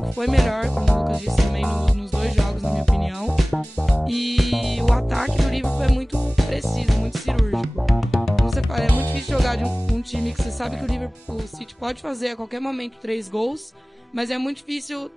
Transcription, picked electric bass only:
0.02 A#1
0.27 C#2
0.38 F2
0.63 C#2
0.77 D2
0.88 D#2
1.27 A#1
1.38 C#2
1.62 D#2
2.13 C#2
2.38 A#1
2.64 D2
2.88 D#2
3.28 D#2
3.53 D#3
3.77 D#2
3.88 D#2
4.52 A#2
4.63 G#1
4.78 A1
4.88 A#1
5.28 G#1
5.39 A#1
5.64 C#2
6.14 A#1
6.38 G#1
6.64 A1
6.89 A#1
7.28 A#1
7.39 muted picked electric bass stroke
7.53 A#2
7.78 A#1
7.89 A#2
8.14 A#2
8.28 G#2
8.39 A#2
8.53 A#1
8.78 D2
8.89 D#2
9.28 A#1
9.39 C#2
9.64 F#2
10.14 D#2
10.39 C#2
10.64 D2
10.89 D#2
11.28 D#2
11.53 D#3
11.78 D#2
11.89 D#2
12.53 A#2
12.65 C#2
12.78 D2

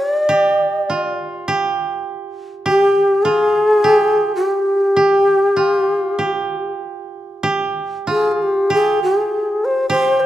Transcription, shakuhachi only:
0.00 C#5
0.12 D5
2.68 G4
3.23 G#4
4.36 G4
8.10 G#4
8.31 G#4
8.43 G4
8.74 G#4
9.03 G4
9.16 G#4
9.65 C5
9.90 C5
10.20 D5

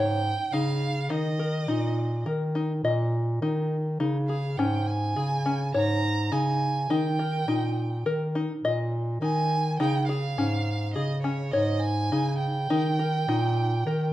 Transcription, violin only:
Already playing: G5
0.52 F5
1.10 D#5
4.29 F5
4.58 G5
4.86 G#5
5.75 A#5
6.32 G#5
6.90 G5
9.22 G#5
9.79 G5
10.07 F5
10.94 D#5
11.22 C#5
11.51 D#5
11.80 G#5
12.38 G5

